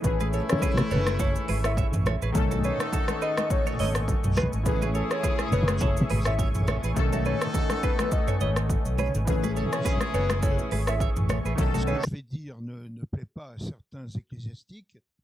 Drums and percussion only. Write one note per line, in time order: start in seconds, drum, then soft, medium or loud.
0.04 kick loud
0.04 low conga medium
0.04 shaker medium
0.20 high conga medium
0.20 shaker medium
0.33 shaker soft
0.49 cross-stick loud
0.49 shaker medium
0.62 kick loud
0.62 low conga medium
0.62 shaker medium
0.77 cross-stick loud
0.77 high conga medium
0.77 shaker medium
0.91 shaker soft
1.07 cross-stick loud
1.07 high conga medium
1.07 shaker medium
1.19 kick loud
1.19 shaker medium
1.36 shaker medium
1.48 open hi-hat medium
1.48 high conga medium
1.64 cross-stick loud
1.64 shaker medium
1.77 kick loud
1.77 shaker medium
1.93 mid tom loud
1.93 shaker medium
2.06 cross-stick medium
2.06 high conga medium
2.06 low conga medium
2.06 shaker soft
2.22 shaker medium
2.35 kick loud
2.35 low conga medium
2.35 shaker medium
2.51 high conga medium
2.51 shaker medium
2.64 shaker soft
2.80 cross-stick medium
2.80 shaker medium
2.93 kick medium
2.93 low conga medium
2.93 shaker medium
3.08 cross-stick loud
3.08 high conga medium
3.08 shaker medium
3.22 shaker medium
3.37 cross-stick loud
3.37 high conga medium
3.37 shaker medium
3.50 kick loud
3.50 shaker medium
3.67 shaker medium
3.79 open hi-hat medium
3.79 high conga medium
3.95 cross-stick loud
3.95 shaker medium
4.08 kick loud
4.08 shaker medium
4.24 mid tom loud
4.24 shaker medium
4.37 cross-stick loud
4.37 high conga medium
4.37 low conga medium
4.37 shaker soft
4.53 shaker medium
4.66 kick loud
4.66 low conga medium
4.66 shaker medium
4.82 high conga medium
4.82 shaker medium
4.95 shaker soft
5.11 cross-stick medium
5.11 shaker medium
5.23 kick medium
5.23 low conga medium
5.23 shaker medium
5.39 cross-stick medium
5.39 high conga medium
5.39 shaker medium
5.52 shaker medium
5.68 cross-stick loud
5.68 high conga medium
5.68 shaker soft
5.81 kick loud
5.81 shaker medium
5.97 shaker medium
6.10 open hi-hat medium
6.10 high conga medium
6.25 cross-stick loud
6.25 shaker medium
6.39 kick loud
6.39 shaker medium
6.54 mid tom loud
6.54 shaker medium
6.67 cross-stick loud
6.67 high conga medium
6.67 low conga medium
6.67 shaker soft
6.83 shaker medium
6.96 kick loud
6.96 low conga medium
6.96 shaker medium
7.12 high conga medium
7.12 shaker medium
7.25 shaker soft
7.41 cross-stick loud
7.41 shaker medium
7.54 kick loud
7.54 low conga medium
7.54 shaker medium
7.70 cross-stick medium
7.70 high conga medium
7.70 shaker medium
7.83 kick loud
7.83 shaker soft
7.99 cross-stick loud
7.99 high conga medium
7.99 shaker soft
8.12 kick loud
8.12 shaker medium
8.28 mid tom loud
8.28 shaker medium
8.40 high conga medium
8.40 shaker medium
8.56 cross-stick loud
8.56 shaker medium
8.70 kick loud
8.70 shaker medium
8.85 shaker medium
8.98 high conga medium
8.98 low conga medium
8.98 shaker soft
9.14 shaker medium
9.27 kick loud
9.27 low conga medium
9.27 shaker medium
9.43 high conga medium
9.43 shaker medium
9.56 shaker soft
9.73 cross-stick medium
9.73 shaker medium
9.85 kick medium
9.85 low conga medium
9.85 shaker medium
10.01 cross-stick medium
10.01 high conga medium
10.01 shaker medium
10.14 shaker soft
10.30 cross-stick loud
10.30 high conga medium
10.30 shaker medium
10.43 kick loud
10.43 shaker medium
10.59 shaker medium
10.71 open hi-hat medium
10.71 high conga medium
10.87 cross-stick loud
10.87 shaker medium
11.00 kick loud
11.00 shaker medium
11.16 mid tom loud
11.16 shaker medium
11.29 cross-stick medium
11.29 high conga medium
11.29 low conga medium
11.29 shaker soft
11.45 shaker medium
11.58 kick loud
11.58 low conga medium
11.58 shaker medium
11.74 high conga medium
11.74 shaker medium
11.87 shaker soft